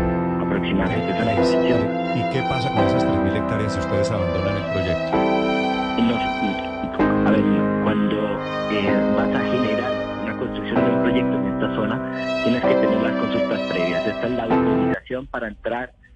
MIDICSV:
0, 0, Header, 1, 3, 480
1, 0, Start_track
1, 0, Key_signature, 0, "major"
1, 0, Tempo, 937500
1, 1667, Time_signature, 4, 2, 24, 8
1, 7650, End_track
2, 0, Start_track
2, 0, Title_t, "Violin section"
2, 0, Program_c, 0, 48
2, 438, Note_on_c, 0, 79, 43
2, 470, Note_off_c, 0, 79, 0
2, 484, Note_on_c, 0, 77, 60
2, 715, Note_off_c, 0, 77, 0
2, 720, Note_on_c, 0, 76, 66
2, 953, Note_off_c, 0, 76, 0
2, 961, Note_on_c, 0, 77, 67
2, 1177, Note_off_c, 0, 77, 0
2, 1198, Note_on_c, 0, 79, 77
2, 1552, Note_off_c, 0, 79, 0
2, 1914, Note_on_c, 0, 72, 57
2, 2134, Note_off_c, 0, 72, 0
2, 2145, Note_on_c, 0, 74, 66
2, 2386, Note_off_c, 0, 74, 0
2, 2386, Note_on_c, 0, 76, 69
2, 2610, Note_off_c, 0, 76, 0
2, 2623, Note_on_c, 0, 79, 86
2, 3084, Note_off_c, 0, 79, 0
2, 3111, Note_on_c, 0, 79, 75
2, 3448, Note_off_c, 0, 79, 0
2, 4309, Note_on_c, 0, 75, 73
2, 4531, Note_off_c, 0, 75, 0
2, 4540, Note_on_c, 0, 72, 62
2, 4782, Note_on_c, 0, 75, 66
2, 4783, Note_off_c, 0, 72, 0
2, 5244, Note_off_c, 0, 75, 0
2, 6232, Note_on_c, 0, 76, 79
2, 6453, Note_off_c, 0, 76, 0
2, 6479, Note_on_c, 0, 72, 65
2, 6696, Note_off_c, 0, 72, 0
2, 6723, Note_on_c, 0, 74, 66
2, 6938, Note_off_c, 0, 74, 0
2, 6961, Note_on_c, 0, 76, 65
2, 7314, Note_off_c, 0, 76, 0
2, 7650, End_track
3, 0, Start_track
3, 0, Title_t, "Grand piano"
3, 0, Program_c, 1, 0
3, 0, Control_c, 1, 64, 127
3, 0, Note_on_c, 1, 41, 52
3, 0, Note_on_c, 1, 48, 48
3, 0, Note_on_c, 1, 52, 54
3, 0, Note_on_c, 1, 53, 62
3, 0, Note_on_c, 1, 60, 53
3, 0, Note_on_c, 1, 69, 73
3, 657, Note_off_c, 1, 53, 0
3, 657, Note_off_c, 1, 60, 0
3, 658, Note_off_c, 1, 52, 0
3, 659, Note_off_c, 1, 69, 0
3, 701, Note_on_c, 1, 53, 50
3, 704, Note_on_c, 1, 60, 46
3, 705, Note_on_c, 1, 52, 41
3, 707, Note_on_c, 1, 71, 51
3, 1405, Note_off_c, 1, 41, 0
3, 1405, Note_off_c, 1, 48, 0
3, 1413, Note_off_c, 1, 60, 0
3, 1414, Note_off_c, 1, 52, 0
3, 1416, Note_on_c, 1, 55, 63
3, 1420, Note_on_c, 1, 60, 50
3, 1422, Note_on_c, 1, 52, 48
3, 1423, Note_on_c, 1, 40, 48
3, 1423, Note_on_c, 1, 64, 52
3, 1424, Note_off_c, 1, 53, 0
3, 1425, Note_on_c, 1, 72, 61
3, 1427, Note_off_c, 1, 71, 0
3, 1434, Control_c, 1, 64, 0
3, 1526, Control_c, 1, 64, 127
3, 2333, Note_off_c, 1, 55, 0
3, 2335, Note_off_c, 1, 60, 0
3, 2337, Note_off_c, 1, 64, 0
3, 2338, Note_off_c, 1, 72, 0
3, 2624, Note_on_c, 1, 55, 49
3, 2625, Note_on_c, 1, 60, 45
3, 2629, Note_on_c, 1, 64, 48
3, 2629, Note_on_c, 1, 69, 52
3, 3324, Note_off_c, 1, 40, 0
3, 3324, Note_off_c, 1, 52, 0
3, 3537, Note_off_c, 1, 55, 0
3, 3538, Note_off_c, 1, 60, 0
3, 3540, Note_off_c, 1, 64, 0
3, 3540, Note_off_c, 1, 69, 0
3, 3579, Note_on_c, 1, 56, 60
3, 3582, Note_on_c, 1, 60, 56
3, 3583, Note_on_c, 1, 44, 52
3, 3584, Note_on_c, 1, 51, 50
3, 3585, Note_on_c, 1, 63, 59
3, 3587, Note_on_c, 1, 72, 67
3, 3592, Control_c, 1, 64, 0
3, 3671, Control_c, 1, 64, 127
3, 4495, Note_off_c, 1, 56, 0
3, 4496, Note_off_c, 1, 60, 0
3, 4498, Note_off_c, 1, 63, 0
3, 4499, Note_off_c, 1, 72, 0
3, 4543, Note_on_c, 1, 56, 45
3, 4543, Note_on_c, 1, 60, 42
3, 4548, Note_on_c, 1, 63, 45
3, 4549, Note_on_c, 1, 75, 48
3, 5457, Note_off_c, 1, 56, 0
3, 5457, Note_off_c, 1, 60, 0
3, 5459, Note_off_c, 1, 63, 0
3, 5459, Note_off_c, 1, 75, 0
3, 5484, Note_off_c, 1, 44, 0
3, 5485, Note_off_c, 1, 51, 0
3, 5508, Note_on_c, 1, 55, 58
3, 5508, Note_on_c, 1, 60, 49
3, 5510, Note_on_c, 1, 48, 54
3, 5511, Note_on_c, 1, 64, 50
3, 5513, Control_c, 1, 64, 0
3, 5514, Note_on_c, 1, 71, 60
3, 5613, Control_c, 1, 64, 127
3, 6419, Note_off_c, 1, 55, 0
3, 6419, Note_off_c, 1, 60, 0
3, 6421, Note_off_c, 1, 64, 0
3, 6422, Note_off_c, 1, 71, 0
3, 6467, Note_on_c, 1, 55, 49
3, 6471, Note_on_c, 1, 60, 46
3, 6473, Note_on_c, 1, 74, 55
3, 6474, Note_on_c, 1, 64, 46
3, 7379, Note_off_c, 1, 55, 0
3, 7381, Note_off_c, 1, 60, 0
3, 7381, Note_off_c, 1, 74, 0
3, 7382, Note_off_c, 1, 64, 0
3, 7408, Note_off_c, 1, 48, 0
3, 7423, Note_on_c, 1, 53, 58
3, 7427, Note_on_c, 1, 48, 55
3, 7427, Note_on_c, 1, 60, 51
3, 7429, Note_on_c, 1, 41, 54
3, 7429, Note_on_c, 1, 52, 58
3, 7432, Control_c, 1, 64, 0
3, 7434, Note_on_c, 1, 69, 67
3, 7516, Control_c, 1, 64, 127
3, 7650, Note_off_c, 1, 41, 0
3, 7650, Note_off_c, 1, 48, 0
3, 7650, Note_off_c, 1, 52, 0
3, 7650, Note_off_c, 1, 53, 0
3, 7650, Note_off_c, 1, 60, 0
3, 7650, Note_off_c, 1, 69, 0
3, 7650, End_track
0, 0, End_of_file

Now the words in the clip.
Aproximadamente, es una extensión. ¿Y qué pasa con esas 3.000 hectáreas si ustedes abandonan el proyecto? Nos, a ver, cuando eh, vas a generar una construcción de un proyecto en esta zona, tienes que tener las consultas previas. Esta es la autorización para entrar